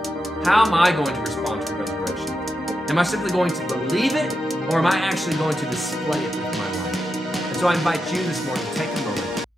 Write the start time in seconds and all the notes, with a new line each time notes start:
Already playing: D#2 G3 A#3 D#4 G4 A#4 D5 G5 A#5
0.04 D#4, closed hi-hat
0.15 D4 D#4 A#4 D5 G5 C6
0.25 D4, closed hi-hat
0.36 D#4 A#4 D5 G5 A#5
0.43 G3 A#3 D4 D#4 A#4 D5, closed hi-hat
0.56 G4
0.65 D4 D#4 A#4 D5 G5 A#5, closed hi-hat
0.76 D5
0.85 D#4, closed hi-hat
0.97 D4
1.04 G3 A#3 D4 D#4 A#4 D5 G5 A#5, closed hi-hat
1.17 A#4
1.26 D4, closed hi-hat
1.37 D#4 G4 A#4 D5 G5 C6
1.46 D4, closed hi-hat
1.57 D#4 A#4 D5 G5 A#5
1.67 D#4, closed hi-hat
1.78 D4
1.87 D4, closed hi-hat
1.98 A#4
2.05 C3 G3 A#3 C4 D#4 A#4 C5 G5 A#5, closed hi-hat
2.09 A#4
2.18 G4
2.27 C4 D#4 A#4 C5 G5 A#5, closed hi-hat
2.38 C5
2.48 D#4, closed hi-hat
2.59 C4
2.66 G3 A#3 C4 D#4 A#4 C5 G5 A#5, closed hi-hat
2.79 A#4
2.88 C4, closed hi-hat
2.99 G4
3.08 C4 D#4 A#4 C5 G5 A#5, closed hi-hat
3.19 C5
3.29 D#4, closed hi-hat
3.40 C4 D#4 A#4 C5 G5 C6
3.49 C4, closed hi-hat
3.60 D#4 A#4 C5 G5 A#5
3.67 G3 A#3 C4 D#4 A#4, closed hi-hat
3.81 G4
3.89 C4 D#4 A#4 C5 G5 A#5, closed hi-hat
4.01 C5
4.10 D#4, closed hi-hat
4.21 C4
4.28 G3 A#3 C4 D#4 A#4 C5 G5 A#5, closed hi-hat
4.32 A#4
4.41 A#4
4.50 C4, closed hi-hat
4.62 D#4 G4 A#4 C5 G5 C6
4.71 D#5, closed hi-hat
4.82 C4 D#4 A#4 C5 G5 C6
4.91 D#4, closed hi-hat
5.02 C5
5.10 G3 A#3 C4 D#4 A#4 C5 G5 C6, closed hi-hat
5.22 G4
5.30 B2 F#3 B3 D#4 A#4 B4 F#5 A#5, snare, closed hi-hat, riser
5.34 A#5
5.43 A#4
5.52 D#4 A#4 B4 F#5 A#5, closed hi-hat
5.63 D#5
5.72 F#4, snare, closed hi-hat
5.83 D#4
5.90 F#3 B3 D#4 A#4 B4 F#5 A#5, closed hi-hat
5.94 A#5
6.03 B4
6.13 D#4, snare, closed hi-hat
6.24 A#4
6.33 D#4 A#4 B4 F#5 A#5, closed hi-hat
6.44 D#5
6.53 F#4, snare, closed hi-hat
6.64 D#4 A#4 B4 F#5 B5
6.73 D#4, open hi-hat
6.84 D#4 A#4 B4 F#5 A#5
6.91 F#3 B3 D#4, snare, closed hi-hat
6.95 A#5
7.05 A#4
7.14 D#4 A#4 B4 F#5 A#5, closed hi-hat
7.25 D#5
7.34 F#4, snare, closed hi-hat
7.45 D#4
7.52 F#3 B3 D#4 A#4 B4 F#5 A#5, closed hi-hat
7.66 B4
7.75 D#4, snare, closed hi-hat
7.86 D#4 A#4 B4 F#5 B5
7.95 D#4, closed hi-hat
8.06 D#4 A#4 B4 D#5 F#5 A#5
8.15 F#4, snare, closed hi-hat
8.26 D#4
8.35 D#4, open hi-hat
8.47 B4
8.54 A#2 G#3 A#3 D4 F4 A#4 D5 G#5 A#5, snare, closed hi-hat
8.67 G#4
8.76 D4 F4 A#4 D5 G#5 A#5, snare, closed hi-hat
8.87 D5
8.96 F4, snare, closed hi-hat
9.07 D4
9.14 G#3 A#3 D4 F4 A#4 D5 G#5 A#5, snare, closed hi-hat
9.28 A#4
9.37 D4, snare, closed hi-hat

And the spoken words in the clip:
How am I going to respond to the resurrection? Am I simply going to believe it, or am I actually going to display it with my life? And so I invite you this morning to take a moment